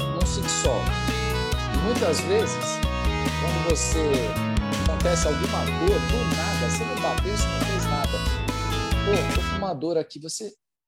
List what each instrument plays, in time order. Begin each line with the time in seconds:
Already playing: clean electric guitar E2 E3 C#4 F#4
0.00 clean electric guitar G#3 C#5
0.21 picked electric bass E1, clean electric guitar E2 B4, kick, closed hi-hat
0.42 clean electric guitar E3, trumpet G#4, snare, closed hi-hat
0.64 picked electric bass B1, clean electric guitar B2 B4, trumpet F#4, kick, closed hi-hat
0.86 picked electric bass B1, clean electric guitar D#3 D#5, trumpet G#4, kick, closed hi-hat
1.08 clean electric guitar D#4 A4, snare, closed hi-hat
1.30 clean electric guitar F#4, trumpet B4, closed hi-hat
1.52 picked electric bass B2, clean electric guitar D#4 D#5, kick, closed hi-hat
1.57 trumpet G#4
1.68 trumpet F#4
1.74 picked electric bass F#2, clean electric guitar A3 B4, kick, closed hi-hat
1.95 clean electric guitar D#3, snare, closed hi-hat
2.01 trumpet D#4
2.17 clean electric guitar A3 F#4, closed hi-hat
2.39 clean electric guitar B2 B4, closed hi-hat
2.61 clean electric guitar D#3 D#5, closed hi-hat
2.83 picked electric bass B1, clean electric guitar B2 C#5, kick, closed hi-hat
3.05 picked electric bass D#2, clean electric guitar D#3 G#4, kick, closed hi-hat
3.25 clean electric guitar D#4 B4, snare, closed hi-hat
3.48 clean electric guitar F#4 A4, snare, closed hi-hat
3.70 picked electric bass B1, clean electric guitar D#4 B4, kick, closed hi-hat
3.92 picked electric bass A1, clean electric guitar A3 G#4, kick, closed hi-hat
4.13 clean electric guitar D#3 D#5, snare, closed hi-hat
4.36 picked electric bass A2, clean electric guitar A3 C#5, closed hi-hat
4.57 picked electric bass G#2, clean electric guitar C#3 B4, trumpet C#4, kick
4.72 snare
4.79 picked electric bass F#2, clean electric guitar D#3
4.86 kick
5.00 picked electric bass E2, clean electric guitar E2, trumpet E4, kick, crash
5.22 picked electric bass E2, clean electric guitar E3 B4, trumpet E4, kick, closed hi-hat
5.44 clean electric guitar G#3 C#5, trumpet E4, snare, closed hi-hat
5.66 clean electric guitar C#4 G#4, trumpet F#4, closed hi-hat
5.87 picked electric bass E2, clean electric guitar B2 B4, trumpet G#4, kick, snare, closed hi-hat
6.09 picked electric bass E2, clean electric guitar G#3 C#5, kick, snare, closed hi-hat
6.31 clean electric guitar E3 B4, trumpet G#4, snare, closed hi-hat
6.53 clean electric guitar G#3, snare, closed hi-hat
6.75 clean electric guitar E2 G#4, trumpet F#4, closed hi-hat
6.97 clean electric guitar E3 B4, trumpet F#4, closed hi-hat
7.18 picked electric bass A1, clean electric guitar A2 E5, trumpet E4, kick, closed hi-hat
7.39 picked electric bass A1, clean electric guitar E3 C#5, kick, closed hi-hat
7.61 clean electric guitar G#3 D#5, trumpet G#4, snare, closed hi-hat
7.79 trumpet B4, closed hi-hat
7.85 clean electric guitar G#4, trumpet A4
8.04 picked electric bass A1, trumpet B4, clean electric guitar C#5, kick, snare, closed hi-hat
8.26 picked electric bass G#1, clean electric guitar G#3 A4, kick, snare, closed hi-hat
8.48 clean electric guitar E3 B4, trumpet A4, snare, closed hi-hat
8.70 clean electric guitar G#3 A4, trumpet G#4, snare, closed hi-hat
8.91 picked electric bass A1, clean electric guitar A2 C#5, trumpet E4, kick, closed hi-hat
9.13 clean electric guitar E3 G#4, snare
9.29 snare
9.35 clean electric guitar E2 E3 G#3 C#4 E4 G#4, picked electric bass E2, trumpet E4, kick, crash